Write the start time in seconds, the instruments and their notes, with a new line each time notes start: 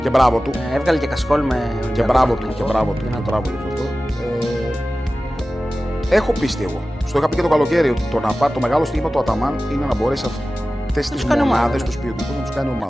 Already playing: upright bass D#2, upright piano D#3 A#3 C#4 D#4 F#4 C#5, string section F#3 A#3 D#4, horn section C#4 F#4 A#4, electric slide guitar A#4, tonewheel organ A#4 D#5 F#5 C#6
0.21 upright bass C2, kick, closed hi-hat
0.53 upright bass C#2, horn section F#4 A#4 C#5, electric slide guitar C#5, snare, closed hi-hat
0.85 closed hi-hat
1.18 upright bass G1, kick, closed hi-hat
1.51 upright bass G#1, upright piano G#2 F4 G#4 C#5, string section F3 G#3 C#4 F4, horn section C#4 F4 G#4, tonewheel organ G#4 C#5 F5, electric slide guitar G#4, kick, closed hi-hat
1.83 closed hi-hat
2.15 upright bass F1, kick, snare, closed hi-hat
2.48 upright bass G#1, upright piano G#2 D#4 G#4 B4, string section D#3 D#4 C5, tonewheel organ C5 D#5 C6, snare
2.57 upright piano C5
2.66 snare
2.81 high tom
2.97 mid tom
3.12 upright bass C2, mid tom
3.29 floor tom
3.44 upright bass C#2, upright piano C#3 G#3 C4 F4 C5, string section F3 G#3 C4 F4, tonewheel organ G#4 C5 F5 C6, electric slide guitar G#4, horn section G#4, kick, closed hi-hat, tambourine
3.48 horn section C4 F4
3.77 closed hi-hat, tambourine
4.09 upright bass A#1, kick, closed hi-hat, tambourine
4.41 upright bass C2, horn section F4 G#4, snare, closed hi-hat, tambourine
4.46 horn section C5
4.74 closed hi-hat
5.07 upright bass E1, horn section A#4, kick, closed hi-hat
5.37 upright bass F1, upright piano A3 C4 D#4 F4 C5, string section A3 D#4, horn section C4 D#4 A4, tonewheel organ A4 D#5, electric slide guitar C5, kick, closed hi-hat, tambourine
5.71 closed hi-hat, tambourine
6.03 upright bass F1, kick, snare, closed hi-hat, tambourine
6.35 upright bass A1, snare, closed hi-hat, tambourine
6.68 closed hi-hat
7.01 upright bass A1, kick, closed hi-hat
7.31 upright bass A#1, upright piano A#2 G#3 A#3 C#4 A4 F5, string section C#3 G#3 A#3 C#4, tonewheel organ G#4 C#5 A#5, electric slide guitar C#5, kick, closed hi-hat, tambourine
7.37 horn section C#4 F4 A#4
7.41 upright piano A#4
7.65 closed hi-hat, tambourine
7.97 upright bass G#1, kick, closed hi-hat, tambourine
8.29 upright bass A#1, horn section G#3 C#4, electric slide guitar D#5, snare, closed hi-hat, tambourine
8.34 horn section F4
8.62 closed hi-hat
8.95 upright bass G1, electric slide guitar C#5, kick, closed hi-hat
8.99 horn section F#4
9.26 upright bass G#1, upright piano G#2 G#3 C4 D#4 F#4 B4, string section F#3 G#3 C4 D#4, tonewheel organ D#5 F#5 C6, kick, closed hi-hat, tambourine
9.30 horn section C4 D#4 G#4, electric slide guitar C5
9.36 upright piano C5
9.59 closed hi-hat, tambourine
9.91 upright bass F1, kick, closed hi-hat, tambourine
10.24 upright bass F#1, snare, closed hi-hat, tambourine
10.56 closed hi-hat
10.89 upright bass C2, kick, closed hi-hat
11.21 upright bass C#2, upright piano C#3 G#3 C#4 F4 C6, string section F3 C#4, tonewheel organ C#4 F5, horn section F4 G#4 C5, electric slide guitar C#5, kick, closed hi-hat, tambourine
11.54 closed hi-hat, tambourine
11.86 upright bass A#1, kick, closed hi-hat, tambourine
12.19 upright bass C2, horn section G#4 C5 D#5, electric slide guitar F5, snare, closed hi-hat, tambourine
12.52 closed hi-hat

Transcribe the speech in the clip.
Και μπράβο του. Ναι, έβγαλε και κασκόλ με Ολυμπιακό. Και μπράβο του. Και Παναθηναϊκό. μπράβο του. Και Δυνατό. μπράβο του σε αυτό. Ε, έχω πίστη εγώ. Στο είχα πει και το καλοκαίρι ότι το, να πάρει, το μεγάλο στοίχημα του Αταμάν είναι να μπορέσει αυτές τους τις κάνει ομάδα, μονάδες, ναι. τους ποιοτικούς να τους κάνει ομάδα.